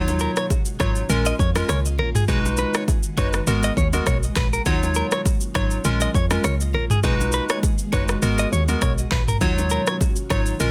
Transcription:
Already playing: log drum bass D#2, synth keys F#3 D#4 F4 C#5
0.08 low bongo, shaker
0.19 clean electric guitar A#4, shaker
0.36 clean electric guitar C#5, cross-stick, shaker
0.50 kick, high bongo, shaker
0.65 shaker
0.80 log drum bass G#1, synth keys F#3 D#4 F4 C#5, clean electric guitar C#5, kick, cross-stick, low bongo, shaker
0.95 shaker
1.09 log drum bass A#1, synth keys G#3 C#4 F4 A#4, low conga, shaker
1.25 clean electric guitar D#5, high bongo, shaker
1.39 log drum bass F2, clean electric guitar C#5, kick, shaker
1.55 synth keys G#3 C#4 F4 A#4, cross-stick, low bongo, shaker
1.69 log drum bass C#2, clean electric guitar C#5, cross-stick, high bongo, shaker
1.85 shaker
1.99 log drum bass A#1, clean electric guitar A#4, low conga
2.15 clean electric guitar G#4, mid tom, shaker
2.28 log drum bass B1, synth keys G#3 D#4 F#4 B4, ambient pad G#3 F#4, clean electric guitar G#4, kick, low conga, shaker
2.46 low bongo, shaker
2.57 clean electric guitar B4, low bongo, shaker
2.74 clean electric guitar C#5, cross-stick, shaker
2.88 kick, high bongo, shaker
3.03 shaker
3.17 log drum bass F#1, synth keys G#3 D#4 F#4 B4, clean electric guitar C#5, kick, low bongo, shaker
3.33 cross-stick, shaker
3.47 log drum bass G#1, synth keys G#3 B3 F#4 A#4, low conga, shaker
3.63 clean electric guitar D#5, high bongo, shaker
3.77 log drum bass D#2, clean electric guitar C#5, kick, shaker
3.93 synth keys G#3 B3 F#4 A#4, low bongo, shaker
4.07 log drum bass B1, clean electric guitar C#5, kick, cross-stick, high bongo, shaker
4.23 shaker
4.36 log drum bass A#1, clean electric guitar B4, kick, clap, high bongo, low conga, shaker
4.53 clean electric guitar A#4, shaker
4.66 log drum bass D#2, synth keys F#3 D#4 F4 C#5, ambient pad F4, clean electric guitar F#4, kick, low conga, shaker
4.83 low bongo, shaker
4.94 clean electric guitar A#4, shaker
5.11 clean electric guitar C#5, cross-stick, shaker
5.25 kick, high bongo, shaker
5.41 shaker
5.55 log drum bass G#1, synth keys F#3 D#4 F4 C#5, clean electric guitar C#5, kick, cross-stick, low bongo, shaker
5.71 shaker
5.85 log drum bass A#1, synth keys G#3 C#4 F4 A#4, ambient pad G#3, low conga, shaker
6.00 clean electric guitar D#5, high bongo, shaker
6.14 log drum bass F2, clean electric guitar C#5, kick, shaker
6.31 synth keys G#3 C#4 F4 A#4, cross-stick, low bongo, shaker
6.44 log drum bass C#2, clean electric guitar C#5, cross-stick, high bongo, shaker
6.61 shaker
6.74 log drum bass A#1, clean electric guitar A#4, low conga
6.90 clean electric guitar G#4, mid tom, shaker
7.03 log drum bass B1, synth keys G#3 D#4 F#4 B4, ambient pad F#4, clean electric guitar G#4, kick, low conga, shaker
7.21 low bongo, shaker
7.32 clean electric guitar B4, shaker
7.49 clean electric guitar C#5, cross-stick, shaker
7.63 kick, high bongo, shaker
7.78 shaker
7.93 log drum bass F#1, synth keys G#3 D#4 F#4 B4, clean electric guitar C#5, kick, low bongo, shaker
8.08 cross-stick, shaker
8.22 log drum bass G#1, synth keys G#3 B3 F#4 A#4, low conga, shaker
8.38 clean electric guitar D#5, high bongo, shaker
8.52 log drum bass D#2, clean electric guitar C#5, shaker
8.68 synth keys G#3 B3 F#4 A#4, low bongo, shaker
8.82 log drum bass B1, clean electric guitar C#5, kick, cross-stick, high bongo, shaker
8.98 shaker
9.11 log drum bass A#1, clean electric guitar B4, kick, clap, low conga
9.28 clean electric guitar A#4, mid tom, shaker
9.41 log drum bass D#2, synth keys F#3 D#4 F4 C#5, ambient pad F4, clean electric guitar F#4, kick, low conga, shaker
9.58 low bongo, shaker
9.70 clean electric guitar A#4, shaker
9.87 clean electric guitar C#5, cross-stick, shaker
10.01 kick, high bongo, shaker
10.16 shaker
10.30 log drum bass G#1, synth keys F#3 D#4 F4 C#5, clean electric guitar C#5, kick, cross-stick, low bongo, shaker
10.46 shaker
10.60 log drum bass A#1, synth keys G#3 C#4 F4 A#4, low conga, shaker

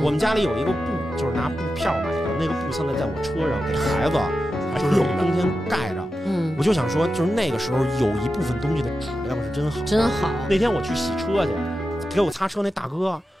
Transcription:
Already playing: double bass E2, woodwind section E3 B3 G#4, grand piano G#4
0.20 grand piano B3, trumpet E5
0.43 grand piano G#4, trumpet D5
0.66 grand piano B3, trumpet C#5, frame drum
1.12 grand piano G#4, trumpet B4
1.35 grand piano B3, frame drum
1.58 grand piano B4
1.80 grand piano E4, trumpet E5
2.04 grand piano G#4, trumpet D5
2.25 trumpet C#5, frame drum
2.49 grand piano B3
2.71 grand piano G#4, trumpet B4
2.93 double bass D2, woodwind section D3 C#4 F#4, grand piano C#4, frame drum
3.16 grand piano A4
3.39 grand piano C#4, trumpet B4
3.61 trumpet A4, grand piano A4
3.84 grand piano C#4, trumpet A4, frame drum
4.06 trumpet G#4
4.29 grand piano A4
4.52 double bass F#2, woodwind section F#3 E4 A4, grand piano C#4, trumpet F#4, frame drum
4.75 grand piano A4
4.98 grand piano C#4
5.20 grand piano F#4
5.43 frame drum
5.66 grand piano A3
5.90 grand piano F#4
6.12 double bass F#2, woodwind section F#3 E4 A4, grand piano C#4
6.58 grand piano F#4
6.80 grand piano C#4, trumpet B4
7.04 grand piano F#4
7.26 grand piano C#4
7.49 grand piano F#4, trumpet A4
7.70 double bass C#2, woodwind section C#3 B3 F4, grand piano C#4, trumpet G#4
8.17 trumpet F4, grand piano G#4
8.40 grand piano B3
8.63 grand piano G#4
8.86 grand piano C#4
9.08 grand piano F4
9.30 double bass D2, woodwind section D3 C#4 F#4, grand piano C#4
9.75 grand piano F#4
9.97 grand piano C#4, trumpet G#4
10.20 grand piano F#4
10.43 grand piano C#4
10.65 trumpet F#4, grand piano F#4
10.88 double bass E2, woodwind section E3 D4 G#4, grand piano B3, trumpet E4
11.34 trumpet D4, grand piano G#4
11.57 grand piano B3
11.79 grand piano G#4
12.03 grand piano D4
12.27 grand piano F#4

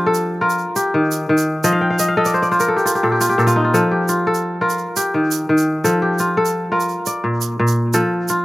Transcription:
Already playing: kora F3 D4 F4 G4
0.06 kora A4
0.14 shaker
0.41 kora F4 A#4
0.50 shaker
0.58 shaker
0.76 kora G4, shaker
0.94 kora D#3
1.11 shaker
1.29 kora D#3
1.38 shaker
1.64 kora F3 D#5, shaker
1.73 kora F5
1.81 kora G5
1.90 kora F5
1.99 kora D#5, shaker
2.08 kora F5
2.17 kora A4 D#5
2.25 kora D5, shaker
2.34 kora C5
2.42 kora D5, shaker
2.51 kora F4 C5, shaker
2.60 kora A#4, shaker
2.68 kora A4
2.76 kora G4, shaker
2.85 kora F4, shaker
2.95 kora G4, shaker
3.03 kora A#2 A4
3.12 kora G4
3.21 kora F4, shaker
3.29 kora G4
3.38 kora A#2 A4, shaker
3.47 kora F4, shaker
3.56 kora D#4
3.65 kora F4
3.74 kora F3 A4, shaker
3.91 kora G4
4.08 kora F4, shaker
4.27 kora A4
4.34 shaker
4.61 kora F4 A#4
4.70 shaker
4.78 shaker
4.96 kora G4, shaker
5.14 kora D#3
5.31 shaker
5.49 kora D#3
5.58 shaker
5.84 kora F3 A4, shaker
6.02 kora G4
6.19 kora F4, shaker
6.37 kora A4
6.45 shaker
6.72 kora F4 A#4
6.80 shaker
6.89 shaker
7.06 kora D5, shaker
7.24 kora A#2
7.41 shaker
7.59 kora A#2
7.67 shaker
7.93 kora F3 A4, shaker
8.28 kora F4, shaker

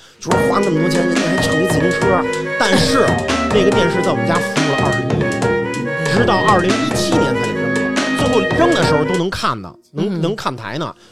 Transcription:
0.30 808-style bass G#1, felt piano G#3 B3 D#4 G#4, flute A#4, kick, closed hi-hat
0.53 flute B4
0.63 closed hi-hat
0.74 flute C#5
0.95 cross-stick, closed hi-hat
1.16 flute D#5, snare, clap, closed hi-hat
1.38 808-style bass G#1, kick, closed hi-hat
1.45 closed hi-hat
1.52 closed hi-hat
1.70 808-style bass G#1, kick
1.80 flute C#5, cross-stick
1.91 closed hi-hat
2.02 808-style bass G#1, flute A#4, kick, closed hi-hat
2.23 flute B4
2.33 closed hi-hat
2.44 flute C#5
2.65 cross-stick, closed hi-hat
2.76 808-style bass G#1, kick
2.87 flute D#5
3.08 808-style bass D#2, kick, closed hi-hat
3.19 closed hi-hat
3.29 flute E5, snare, clap
3.50 808-style bass G#1, flute D#5, kick, cross-stick, closed hi-hat
3.71 808-style bass D#1, felt piano G3 A#3 D#4 G4, flute A#4, kick, closed hi-hat
3.93 flute B4
4.04 closed hi-hat
4.14 flute C#5
4.35 cross-stick, closed hi-hat
4.57 flute D#5, snare, clap, closed hi-hat
4.78 808-style bass D#1, kick, closed hi-hat
4.85 closed hi-hat
4.92 closed hi-hat
5.10 808-style bass D#1, kick
5.21 flute C#5, cross-stick
5.32 closed hi-hat
5.42 808-style bass D#1, flute A#4, kick, closed hi-hat
5.63 flute B4
5.74 808-style bass G1, closed hi-hat
5.85 flute C#5
6.05 cross-stick, closed hi-hat
6.17 808-style bass D#1, kick
6.27 flute D#5
6.38 808-style bass A#1
6.48 808-style bass D#1, kick, closed hi-hat
6.59 closed hi-hat
6.70 flute E5, snare, clap
6.80 808-style bass G1
6.91 808-style bass D#1, flute D#5, kick, cross-stick, closed hi-hat
7.11 808-style bass G#1, felt piano G#3 B3 D#4 G#4, flute A#4, kick, closed hi-hat
7.34 flute B4
7.44 closed hi-hat
7.55 flute C#5
7.76 cross-stick, closed hi-hat
7.97 flute D#5, snare, clap, closed hi-hat
8.19 808-style bass G#1, kick, closed hi-hat
8.26 closed hi-hat
8.33 closed hi-hat
8.51 808-style bass G#1, kick
8.61 flute C#5, cross-stick
8.72 closed hi-hat
8.82 808-style bass G#1, flute A#4, kick, closed hi-hat
9.04 flute B4
9.14 closed hi-hat

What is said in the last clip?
就说花那么多钱，人家还蹭一自行车。但是 那个电视在我们家服务了二十一年，直到二零一七年才给扔了。最后扔的时候都能看呢，能嗯能看台呢。